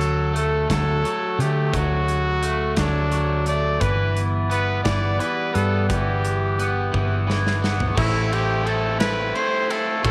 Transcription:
0.00 0.66 D2 loud
0.00 0.68 F#3 medium
0.00 0.32 A4 medium
0.00 closed hi-hat medium
0.33 1.37 A3 medium
0.33 0.68 A4 medium
0.33 closed hi-hat medium
0.69 1.03 D2 medium
0.69 1.03 F#3 medium
0.69 1.42 A4 medium
0.69 kick medium
0.69 snare loud
0.69 closed hi-hat medium
1.04 1.72 F#3 medium
1.04 closed hi-hat medium
1.38 1.75 D3 medium
1.38 2.41 A3 medium
1.38 1.77 G4 medium
1.38 closed hi-hat medium
1.73 2.74 D2 loud
1.73 2.75 F#3 medium
1.73 2.77 F#4 medium
1.73 kick loud
1.73 closed hi-hat medium
2.08 closed hi-hat medium
2.42 3.45 A3 medium
2.42 closed hi-hat medium
2.77 3.77 D2 medium
2.77 3.10 F#3 medium
2.77 3.43 D4 medium
2.77 kick medium
2.77 snare loud
2.77 closed hi-hat medium
3.11 3.80 F#3 medium
3.11 closed hi-hat medium
3.46 3.81 A3 medium
3.46 3.82 D5 medium
3.46 closed hi-hat medium
3.80 4.82 G1 loud
3.80 4.84 E3 medium
3.80 7.96 G3 medium
3.80 7.97 B3 medium
3.80 7.97 E4 medium
3.80 4.23 B4 medium
3.80 7.98 B4 medium
3.80 7.98 D5 medium
3.80 kick loud
3.80 closed hi-hat medium
4.17 closed hi-hat medium
4.50 5.51 B3 medium
4.50 4.83 B4 medium
4.50 closed hi-hat medium
4.84 5.18 G1 medium
4.84 5.18 E3 medium
4.84 5.22 D5 medium
4.84 kick medium
4.84 snare loud
4.84 closed hi-hat medium
5.19 5.88 E3 medium
5.19 5.56 B4 medium
5.19 closed hi-hat medium
5.53 5.91 G2 loud
5.53 6.58 B3 medium
5.53 5.88 A4 medium
5.53 closed hi-hat medium
5.89 6.89 G1 loud
5.89 6.91 E3 medium
5.89 7.23 G4 medium
5.89 kick loud
5.89 closed hi-hat medium
6.25 closed hi-hat medium
6.59 7.61 B3 medium
6.59 closed hi-hat medium
6.92 7.94 G1 medium
6.92 7.26 E3 medium
6.92 kick medium
7.27 7.94 E3 medium
7.27 snare medium
7.47 snare medium
7.62 7.96 B3 medium
7.62 snare medium
7.80 floor tom medium
7.95 9.31 A1 medium
7.95 8.63 A3 medium
7.95 8.32 C4 loud
7.95 8.35 E4 medium
7.95 8.29 E4 medium
7.95 8.30 E6 medium
7.95 kick loud
7.95 crash loud
8.29 8.65 C4 medium
8.29 8.67 E4 medium
8.29 8.68 G4 medium
8.29 8.66 G6 medium
8.29 ride medium
8.64 9.33 A3 medium
8.64 9.00 C4 medium
8.64 8.99 E4 medium
8.64 8.99 A4 medium
8.64 ride medium
8.69 9.02 A6 medium
8.99 9.35 C4 medium
8.99 9.37 E4 medium
8.99 9.37 B4 medium
8.99 9.33 B6 medium
8.99 snare loud
8.99 ride loud
9.34 10.02 A3 medium
9.34 9.70 C4 medium
9.34 9.68 E4 medium
9.34 9.72 C5 medium
9.34 9.71 C7 medium
9.34 ride medium
9.68 10.03 C4 medium
9.68 10.05 E4 medium
9.68 10.04 A4 medium
9.68 ride medium
9.72 10.05 A6 medium
10.03 10.10 A1 loud
10.03 10.10 A3 medium
10.03 10.10 C4 loud
10.03 10.10 E4 loud
10.03 10.10 A4 medium
10.03 10.10 A6 medium
10.03 kick loud
10.03 ride medium

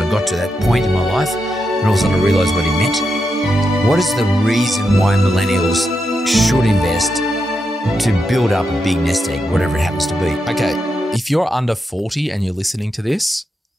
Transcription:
0.00 0.36 A1 medium
0.00 0.37 A2 medium
0.00 0.57 A3 soft
0.00 0.60 F#4 soft
0.00 0.14 A4 soft
0.00 0.61 D5 medium
0.00 0.61 D5 soft
0.14 0.38 F#4 soft
0.38 0.61 D4 soft
0.61 1.75 F#1 medium
0.61 1.75 F#2 medium
0.61 0.83 A3 soft
0.61 3.41 A3 medium
0.61 1.97 F#4 medium
0.61 1.97 C#5 medium
0.61 1.52 F#5 medium
0.84 1.08 C#4 soft
1.07 1.30 F#4 soft
1.30 1.53 A4 medium
1.52 1.76 F#4 soft
1.52 2.00 A5 medium
1.77 2.00 C#4 medium
2.00 3.19 F#1 medium
2.00 3.19 F#2 medium
2.00 2.22 A3 medium
2.00 4.90 D4 medium
2.00 4.90 D5 medium
2.00 3.45 C#6 medium
2.23 2.48 D4 soft
2.47 2.72 F#4 medium
2.72 2.97 A4 soft
2.96 3.21 F#4 soft
3.20 3.44 D4 soft
3.44 4.64 G1 medium
3.44 4.64 G2 medium
3.44 3.67 G3 medium
3.44 6.32 B3 medium
3.44 4.41 B5 medium
3.68 3.92 B3 medium
3.92 4.17 D4 medium
4.16 4.41 G4 medium
4.40 4.65 D4 soft
4.40 4.90 D6 medium
4.65 4.90 B3 medium
4.89 6.10 G1 medium
4.89 6.10 G2 medium
4.89 5.12 G3 medium
4.89 6.33 E4 medium
4.89 6.33 B4 medium
4.89 6.33 E6 medium
5.14 5.38 B3 medium
5.38 5.63 E4 medium
5.62 5.87 G4 soft
5.87 6.11 E4 soft
6.11 6.36 B3 soft
6.35 7.60 A1 medium
6.35 7.60 A2 medium
6.35 6.58 A3 medium
6.35 7.87 A3 medium
6.35 7.87 D4 medium
6.35 7.84 D5 medium
6.35 7.87 A5 medium
6.60 6.85 D4 medium
6.85 7.10 F#4 soft
7.09 7.35 D4 soft
7.35 7.61 A3 soft
7.61 7.87 D4 soft
7.86 9.23 A1 medium
7.86 9.24 A2 medium
7.86 9.50 G3 medium
7.86 8.12 A3 soft
7.86 9.53 C#4 soft
7.86 9.50 B4 soft
7.86 7.95 E5 medium
7.94 8.04 F#5 medium
8.04 8.13 E5 medium
8.12 8.41 C#4 soft
8.12 8.22 F#5 medium
8.21 8.30 E5 medium
8.30 8.39 F#5 medium
8.38 8.68 E4 soft
8.38 8.48 E5 medium
8.47 8.57 F#5 medium
8.56 8.66 E5 soft
8.65 8.96 G4 soft
8.65 8.75 F#5 soft
8.74 8.85 E5 soft
8.84 8.94 F#5 soft
8.94 9.25 E4 soft
8.94 9.53 E5 medium
9.25 9.54 C#4 soft
9.52 10.90 D2 soft
9.52 10.90 D3 medium
9.52 11.16 F#3 soft
9.52 9.80 A3 soft
9.52 11.16 D4 soft
9.52 11.04 A4 soft
9.52 11.16 D5 medium
9.81 10.09 D4 soft
10.09 10.37 F#4 soft
10.37 10.64 D4 soft
10.64 10.91 A3 soft
10.92 11.16 D4 soft

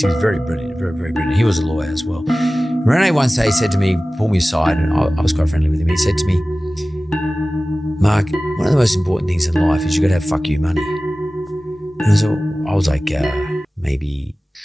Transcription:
0.00 1.12 B2 medium
0.00 2.28 B3 medium
0.00 3.43 B4 medium
0.05 1.16 B3 medium
1.15 2.30 D#4 medium
1.15 1.23 E4 soft
2.27 5.84 D#3 medium
2.27 3.46 B3 medium
2.27 4.67 B3 medium
3.45 4.67 B3 medium
3.45 3.53 E4 soft
4.66 7.10 D#3 medium
4.66 5.89 D#4 medium
4.66 8.29 D#4 medium
4.71 11.97 D#2 medium
5.89 5.97 E4 soft
5.89 7.11 F#4 medium
7.12 9.55 D#3 medium
7.12 8.34 D#4 medium
8.33 8.41 E4 medium
8.33 9.55 F#4 medium
9.56 12.00 D#3 medium
9.56 13.17 D#4 medium
9.56 10.77 D#4 medium
10.76 10.86 E4 soft
10.76 11.99 F#4 medium
12.00 13.65 D#3 medium
12.00 13.22 D#4 medium
13.21 13.29 E4 soft
13.21 13.65 F#4 medium

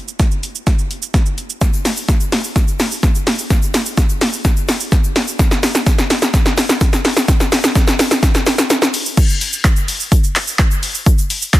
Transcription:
0.08 shaker medium
0.20 kick loud
0.20 snare medium
0.20 closed hi-hat medium
0.20 shaker medium
0.31 shaker medium
0.43 closed hi-hat medium
0.43 shaker medium
0.55 shaker medium
0.67 kick loud
0.67 snare medium
0.67 closed hi-hat medium
0.67 shaker medium
0.79 shaker medium
0.91 closed hi-hat medium
0.91 shaker medium
1.02 shaker medium
1.14 kick loud
1.14 snare medium
1.14 closed hi-hat medium
1.14 shaker medium
1.26 shaker medium
1.38 closed hi-hat soft
1.38 shaker medium
1.50 shaker medium
1.61 kick loud
1.61 snare medium
1.61 closed hi-hat medium
1.61 shaker medium
1.73 shaker soft
1.85 snare medium
1.85 open hi-hat medium
1.85 shaker soft
1.85 shaker medium
1.97 shaker medium
2.09 kick loud
2.09 snare medium
2.09 closed hi-hat medium
2.09 shaker medium
2.20 shaker medium
2.20 shaker soft
2.32 snare medium
2.32 open hi-hat medium
2.32 shaker medium
2.44 shaker soft
2.44 shaker medium
2.56 kick loud
2.56 snare medium
2.56 closed hi-hat medium
2.56 shaker medium
2.68 shaker medium
2.68 shaker soft
2.79 snare medium
2.79 open hi-hat medium
2.79 shaker soft
2.79 shaker medium
2.91 shaker medium
3.03 kick loud
3.03 snare medium
3.03 closed hi-hat medium
3.03 shaker medium
3.15 shaker soft
3.15 shaker medium
3.27 snare loud
3.27 open hi-hat medium
3.27 shaker medium
3.39 shaker soft
3.39 shaker medium
3.50 kick loud
3.50 snare medium
3.50 closed hi-hat medium
3.50 shaker medium
3.62 shaker soft
3.74 snare loud
3.74 open hi-hat medium
3.74 shaker soft
3.74 shaker medium
3.86 shaker medium
3.98 kick loud
3.98 snare medium
3.98 closed hi-hat medium
3.98 shaker medium
4.09 shaker medium
4.21 snare loud
4.21 open hi-hat medium
4.21 shaker medium
4.33 shaker soft
4.33 shaker medium
4.45 kick loud
4.45 snare medium
4.45 closed hi-hat medium
4.45 shaker medium
4.57 shaker medium
4.57 shaker soft
4.68 snare medium
4.68 open hi-hat medium
4.68 shaker soft
4.68 shaker medium
4.80 shaker medium
4.92 kick loud
4.92 snare medium
4.92 closed hi-hat medium
4.92 shaker medium
5.04 shaker medium
5.04 shaker soft
5.16 snare loud
5.16 open hi-hat medium
5.16 shaker medium
5.28 shaker medium
5.39 kick loud
5.39 snare loud
5.39 closed hi-hat medium
5.39 shaker medium
5.51 snare loud
5.51 shaker soft
5.51 shaker medium
5.63 snare loud
5.63 open hi-hat medium
5.63 shaker soft
5.63 shaker medium
5.75 snare loud
5.75 shaker medium
5.86 kick loud
5.86 snare loud
5.86 closed hi-hat medium
5.86 shaker medium
5.98 snare loud
5.98 shaker medium
5.98 shaker soft
6.10 snare loud
6.10 open hi-hat medium
6.10 shaker medium
6.22 snare loud
6.22 shaker soft
6.22 shaker medium
6.34 kick loud
6.34 snare loud
6.34 closed hi-hat medium
6.34 shaker medium
6.46 snare loud
6.46 shaker medium
6.46 shaker soft
6.57 snare loud
6.57 open hi-hat medium
6.57 shaker soft
6.57 shaker medium
6.69 snare loud
6.69 shaker medium
6.81 kick loud
6.81 snare loud
6.81 closed hi-hat medium
6.81 shaker medium
6.93 snare loud
6.93 shaker medium
6.93 shaker soft
7.05 snare loud
7.05 open hi-hat medium
7.05 shaker medium
7.17 snare loud
7.17 shaker medium
7.28 kick loud
7.28 snare loud
7.28 closed hi-hat medium
7.28 shaker medium
7.40 snare loud
7.40 shaker soft
7.52 snare loud
7.52 open hi-hat medium
7.52 shaker soft
7.52 shaker medium
7.64 snare loud
7.64 shaker medium
7.75 kick loud
7.75 snare loud
7.75 closed hi-hat medium
7.75 shaker medium
7.87 snare loud
7.87 shaker medium
7.87 shaker soft
7.99 snare loud
7.99 open hi-hat medium
7.99 shaker medium
8.11 snare loud
8.11 shaker soft
8.11 shaker medium
8.23 kick loud
8.23 snare loud
8.23 closed hi-hat medium
8.23 shaker medium
8.35 snare loud
8.35 shaker medium
8.35 shaker soft
8.46 snare loud
8.46 open hi-hat medium
8.46 shaker soft
8.46 shaker medium
8.58 snare loud
8.58 shaker medium
8.70 snare loud
8.70 closed hi-hat medium
8.70 shaker medium
8.82 snare loud
8.82 shaker medium
8.82 shaker soft
8.94 open hi-hat medium
8.94 shaker soft
8.94 shaker medium
9.06 shaker medium
9.17 kick loud
9.17 closed hi-hat medium
9.17 crash loud
9.17 shaker medium
9.29 shaker soft
9.29 shaker medium
9.41 open hi-hat medium
9.41 shaker soft
9.41 shaker medium
9.53 shaker medium
9.65 kick loud
9.65 clap loud
9.65 closed hi-hat medium
9.65 shaker medium
9.76 shaker medium
9.76 shaker soft
9.88 open hi-hat medium
9.88 shaker medium
10.00 shaker soft
10.00 shaker medium
10.12 kick loud
10.12 closed hi-hat medium
10.12 shaker medium
10.24 shaker medium
10.24 shaker soft
10.36 clap medium
10.36 open hi-hat medium
10.36 shaker medium
10.47 shaker medium
10.59 kick loud
10.59 clap loud
10.59 closed hi-hat medium
10.59 shaker medium
10.71 shaker medium
10.71 shaker soft
10.83 open hi-hat medium
10.83 shaker medium
10.95 shaker medium
11.06 kick loud
11.06 closed hi-hat medium
11.06 shaker medium
11.18 shaker soft
11.18 shaker medium
11.30 open hi-hat medium
11.30 shaker soft
11.30 shaker medium
11.42 shaker medium
11.54 kick loud
11.54 clap loud
11.54 closed hi-hat medium
11.54 shaker medium

